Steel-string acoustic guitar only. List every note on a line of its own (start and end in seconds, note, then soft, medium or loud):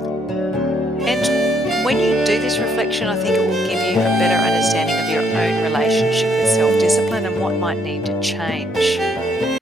0.00 0.52 D2 medium
0.00 3.94 D3 medium
0.00 0.27 F#3 medium
0.00 0.53 C4 medium
0.00 1.19 F#4 medium
0.29 3.00 F#3 medium
0.53 1.19 D2 medium
0.53 1.20 C4 medium
1.21 1.88 D2 medium
1.21 3.91 C4 medium
1.64 3.91 F#4 medium
1.89 2.56 D2 medium
2.57 3.25 D2 medium
3.01 3.95 F#3 medium
3.26 3.68 F#2 medium
3.69 3.94 G2 medium
3.93 4.61 A2 medium
3.93 6.64 E3 medium
3.93 5.73 A3 medium
3.93 6.65 C#4 medium
3.93 4.37 G4 medium
4.38 6.64 G4 medium
4.62 5.29 A2 medium
5.30 5.98 A2 medium
5.75 6.65 A3 medium
5.99 6.42 B2 medium
6.42 6.67 A2 medium
6.67 7.34 G2 medium
6.67 9.40 D4 medium
7.11 9.38 F4 medium
7.36 8.02 G2 medium
8.03 8.72 G2 medium
8.48 9.38 B3 medium
8.74 9.15 F2 medium
9.15 9.39 E2 medium
9.40 9.58 D2 medium
9.40 9.58 C4 medium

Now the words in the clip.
And when you do this reflection, I think it will give you a better understanding of your own relationship with self discipline and what might need to change